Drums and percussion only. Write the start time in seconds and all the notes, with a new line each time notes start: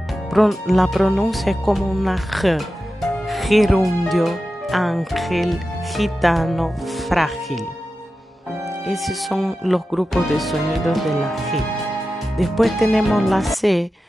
0.09 kick, closed hi-hat
0.51 closed hi-hat
0.71 high conga
0.92 cross-stick, closed hi-hat, muted conga
1.14 muted conga
1.33 kick, closed hi-hat, low conga
1.75 kick, closed hi-hat, muted conga
1.97 muted conga
2.17 kick, closed hi-hat
2.38 high conga
2.59 cross-stick, closed hi-hat
2.81 muted conga
3.02 closed hi-hat, high conga, low conga
3.43 kick, closed hi-hat, muted conga
3.64 muted conga
3.85 closed hi-hat
4.06 high conga
4.26 cross-stick, closed hi-hat
4.68 closed hi-hat, low conga
5.09 kick, closed hi-hat
5.32 muted conga
5.52 kick, closed hi-hat
5.73 high conga
5.94 cross-stick, closed hi-hat, muted conga
6.36 kick, closed hi-hat, high conga, low conga
10.12 kick, crash, muted conga
10.34 snare, closed hi-hat, muted conga
10.54 closed hi-hat
10.76 kick, closed hi-hat, high conga
10.95 snare, closed hi-hat, muted conga
11.38 closed hi-hat, low conga
11.57 kick, closed hi-hat
11.79 closed hi-hat, muted conga
12.00 closed hi-hat
12.21 closed hi-hat
12.42 closed hi-hat, high conga
12.63 snare, closed hi-hat, muted conga
12.84 closed hi-hat
13.05 kick, closed hi-hat, high conga, low conga
13.27 closed hi-hat
13.47 kick, closed hi-hat